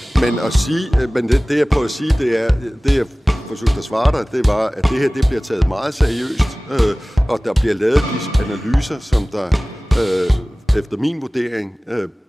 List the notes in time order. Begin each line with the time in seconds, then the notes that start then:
0.16 kick, cross-stick, hi-hat pedal
0.54 kick, closed hi-hat
0.93 kick
1.32 kick, closed hi-hat
1.72 kick, cross-stick
2.10 kick, closed hi-hat
2.49 kick
2.88 kick, closed hi-hat
3.27 kick, cross-stick
3.67 kick, cross-stick, closed hi-hat
4.05 kick
4.44 kick, closed hi-hat
4.84 kick, cross-stick
5.22 kick, closed hi-hat
5.62 kick
6.01 kick, open hi-hat
6.40 kick, cross-stick, hi-hat pedal
6.79 kick, cross-stick, closed hi-hat
7.17 kick
7.56 kick, closed hi-hat
7.96 kick, cross-stick
8.34 kick, closed hi-hat
8.74 kick
9.13 kick, closed hi-hat
9.52 kick, cross-stick
9.91 kick, cross-stick, open hi-hat
10.30 kick, hi-hat pedal
10.69 kick, closed hi-hat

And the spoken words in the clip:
men, at sige, øh, men det, det, jeg prøver at sige, det er, det jeg forsøgte at svare dig, det var, at det her det bliver taget meget seriøst, øh, og der bliver lavet de analyser, som der øh, efter min vurdering øh,